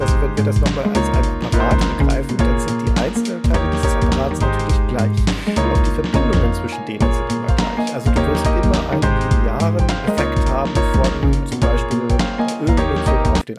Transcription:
Already playing: cello G#2, grand piano G#3 D#4 G4 C5
0.08 kick, closed hi-hat
0.37 cello G#2, closed hi-hat
0.56 kick, closed hi-hat
0.66 cello G#3, snare, clap, closed hi-hat
0.85 cello G#3
0.95 cello C#2, grand piano A#3 D#4 F4 C#5, closed hi-hat
1.14 kick, closed hi-hat
1.23 closed hi-hat
1.42 snare
1.52 grand piano A#3 D#4 F4 B4, kick, closed hi-hat
1.60 grand piano C5
1.71 cello C#2, kick, closed hi-hat
1.81 snare, clap, closed hi-hat
2.00 cello C#3, kick
2.10 closed hi-hat
2.29 cello B2, closed hi-hat
2.39 cello A#2, grand piano A#3 F4 G#4 C#5, kick, closed hi-hat
2.68 cello A#2, closed hi-hat
2.87 kick, closed hi-hat
2.96 cello A#3, snare, clap, closed hi-hat
3.16 cello A#3
3.25 closed hi-hat
3.44 cello A#2, kick, closed hi-hat
3.54 cello D#2, grand piano A#3 D#4 G4 C#5, closed hi-hat
3.73 snare
3.83 grand piano A#3 D#4 G4 C#5, kick, closed hi-hat
4.02 cello D#2, kick, closed hi-hat
4.12 snare, clap, closed hi-hat
4.31 cello D#3
4.41 cello G#2, grand piano G#3 D#4 G4 C5, kick, closed hi-hat
4.59 closed hi-hat
4.69 kick, closed hi-hat
4.99 cello G#2, closed hi-hat
5.17 kick, closed hi-hat
5.27 cello G#3, snare, clap, closed hi-hat
5.47 cello G#3
5.56 cello C#2, grand piano A#3 D#4 E4 C#5, closed hi-hat
5.64 grand piano F4
5.75 kick, closed hi-hat
5.85 closed hi-hat
6.04 snare
6.14 cello C#3, grand piano A#3 D#4 F4 C#5 D#5, kick, closed hi-hat
6.33 cello F2, kick, snare, closed hi-hat
6.44 grand piano F5
6.72 grand piano G#5
7.01 cello A#2, grand piano A#3 F4 G#4 C#5, kick, closed hi-hat
7.30 cello A#2, closed hi-hat
7.49 grand piano C5 F5, kick, closed hi-hat
7.58 cello A#3, grand piano F5 A#5, snare, clap, closed hi-hat
7.78 cello A#3, grand piano D#5 G#5
7.87 closed hi-hat
8.06 cello A#2, grand piano C5 F5, kick, closed hi-hat
8.16 cello D#2, grand piano A#3 D#4 G4 C#5, closed hi-hat
8.35 snare
8.45 grand piano A#3 D#4 G4 D#5, kick, closed hi-hat
8.63 cello D#2, kick, closed hi-hat
8.74 snare, clap, closed hi-hat
8.93 cello D#3
9.02 cello G#2, grand piano G#3 D#4 G4 C5, kick, closed hi-hat
9.21 closed hi-hat
9.31 kick, closed hi-hat
9.60 cello G#2, closed hi-hat
9.79 grand piano C5 G5, kick, closed hi-hat
9.89 cello G#3, grand piano C5 F5, snare, clap, closed hi-hat
10.08 cello G#3, grand piano A#4 D#5
10.17 cello C#2, grand piano A#3 D#4 F4 C#5, closed hi-hat
10.36 kick, closed hi-hat
10.46 closed hi-hat
10.65 snare
10.75 grand piano A#3 D#4 F4 C#5, kick, closed hi-hat
10.94 cello C#2, kick, closed hi-hat
11.04 snare, clap, closed hi-hat
11.23 cello C#3, kick
11.33 closed hi-hat
11.52 cello B2, closed hi-hat
11.62 cello A#2, grand piano A#3 F4 G#4 C#5, kick, closed hi-hat
11.91 cello A#2, closed hi-hat
12.10 grand piano C#5 G5, kick, closed hi-hat
12.19 cello A#3, grand piano C5 F5, snare, clap, closed hi-hat
12.39 cello A#3, grand piano D#5 G#5
12.48 closed hi-hat
12.67 cello A#2, grand piano F5 A#5, kick, closed hi-hat
12.77 cello D#2, grand piano A#3 D#4 G4 C#5, closed hi-hat
12.96 snare
13.06 grand piano A#3 D#4 G4 D#5, kick, closed hi-hat
13.25 cello D#2, kick, closed hi-hat
13.35 snare, clap, closed hi-hat

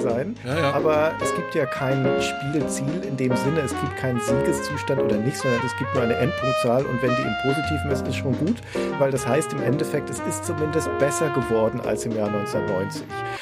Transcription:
0.08 upright bass G#1, hi-hat pedal, ride
0.36 ride
0.51 upright bass G1, ride
0.56 trumpet C#5
0.65 snare
0.78 grand piano A#3 C#4 F4 G4 C5, trumpet F4, snare
0.92 upright bass G#1, hi-hat pedal, ride
0.97 trumpet A#4
1.19 grand piano C4 D#4 G4 G#4 C#5, trumpet C#5, kick, ride
1.35 upright bass A#1, trumpet C5
1.63 trumpet D#5
1.76 upright bass C#2, hi-hat pedal
1.80 trumpet F5
1.90 snare
2.04 grand piano G#3 C#4 F4 G#4 C#5, trumpet F5, mid tom
2.18 upright bass D#2, kick, crash
2.45 kick
2.60 upright bass C#2, grand piano G3 C4 D#4 G4 C5, hi-hat pedal, ride
2.88 snare, ride
3.03 upright bass D#2, ride
3.30 grand piano G3 C4 D#4 G4 C5, trumpet A#4
3.44 upright bass F2, trumpet G#4, hi-hat pedal, ride
3.71 trumpet F#4, snare, ride
3.86 upright bass G2, ride
3.90 trumpet G4
4.00 upright bass D#2
4.13 upright bass C2, trumpet G#4
4.27 upright bass D#2, grand piano G#3 C#4 F4 G#4 C#5, hi-hat pedal, ride
4.32 trumpet A#4
4.55 trumpet C5, kick, ride
4.69 upright bass G2, ride
4.74 trumpet A#4
4.97 grand piano G#3 C#4 F4 G#4 C#5, trumpet D#4
5.12 upright bass G#2, trumpet G4, hi-hat pedal, ride
5.39 trumpet C5, muted upright bass stroke, ride
5.54 upright bass G2, ride
5.59 trumpet A#4
5.84 trumpet C#5
5.95 upright bass F2, grand piano A#3 D#4 G4 A#4 D#5, hi-hat pedal, ride
5.99 trumpet F5
6.22 trumpet D5, ride
6.37 upright bass D#2, ride
6.41 trumpet D#5
6.66 trumpet G4
6.79 upright bass A#1, trumpet C5, hi-hat pedal, ride
7.06 trumpet D#5, snare, ride
7.21 upright bass C2, trumpet F5, ride
7.48 muted upright bass stroke, snare
7.63 upright bass F1, hi-hat pedal, ride
7.90 grand piano G3 C4 D#4 G4 C5, ride
8.05 upright bass G1, ride
8.32 snare
8.46 upright bass B1, hi-hat pedal, ride
8.73 grand piano G3 C4 F4 A#4 D5, ride
8.89 upright bass A#1, bass clarinet D#3, trumpet A#4, ride
9.16 bass clarinet C3, trumpet G#4, kick, ride
9.31 upright bass A#2, hi-hat pedal
9.57 bass clarinet A#2, grand piano G3 C4 F4 A#4 D5, trumpet G4, muted upright bass stroke, snare, ride
9.68 bass clarinet G2, trumpet E4
9.73 upright bass G#2, bass clarinet G#2, trumpet F4, ride
10.00 kick
10.15 upright bass G2, bass clarinet G#2, trumpet D#4, hi-hat pedal, ride
10.43 bass clarinet G#2, trumpet F4, ride
10.57 upright bass F2, ride
10.85 grand piano F3 A#3 D#4 G#4 C5
10.99 upright bass D#2, hi-hat pedal, ride
11.41 upright bass D2, snare, ride
11.69 kick
11.83 upright bass C2, grand piano F3 A#3 D#4 G#4 C5, hi-hat pedal, ride
12.10 muted upright bass stroke, snare, ride
12.26 upright bass A#1, bass clarinet C3, trumpet G#4, ride
12.53 bass clarinet D#3, grand piano F3 A#3 D#4 G#4 C5, trumpet A#4
12.67 upright bass G#1, hi-hat pedal, ride
12.95 snare, ride
13.09 upright bass C2, bass clarinet A#2, trumpet G4, ride

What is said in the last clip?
sein. Ja, ja. Aber es gibt ja kein Spielziel in dem Sinne, es gibt keinen Siegeszustand oder nicht, sondern es gibt nur eine Endpunktzahl und wenn die im Positiven ist, ist schon gut, weil das heißt im Endeffekt, es ist zumindest besser geworden als im Jahr 1990.